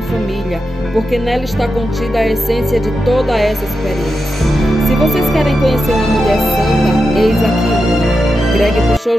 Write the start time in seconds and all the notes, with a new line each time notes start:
Already playing: F1 F3 C4 A4 C5 A5
0.07 F1 F2 F3 A3 C4 F4
0.79 F1 F2 A3 F4
1.51 G1 G2 D3 G3 A#3 D4 G4 A#4 G5, cymbal swell
1.87 G1 G2 C4 G4
2.24 G1 G2 D4
2.59 G1 G2 A#3 G4
2.95 G1 G2 G3 A#3 D4
3.68 G1 G2 A#3 D4
4.39 D1 D2 D3 F3 D4 E4 A4 E5 D6, impact
4.77 A3 F4
5.13 D2 F3 D4 E4
5.49 D3 A3 F4
5.85 D2 F3 D4 E4 A5 E6
6.21 A3 F4 G5
6.58 D2 D3 F3 E4
6.94 A3 D4 F4
7.30 A#1 A#2 F3 A#3 D4 F4 A#4 F5 F6
7.66 A#3 F4
8.02 A#1 A#2 F3 D4 A#4 D5
8.38 G3 A#3 F4 E5 G6
8.74 A#1 A#2 F3 D4 A#4 F5 F6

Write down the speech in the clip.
família, porque nela está contida a essência de toda essa experiência. Se vocês querem conhecer uma mulher santa, eis aqui uma. Greg puxou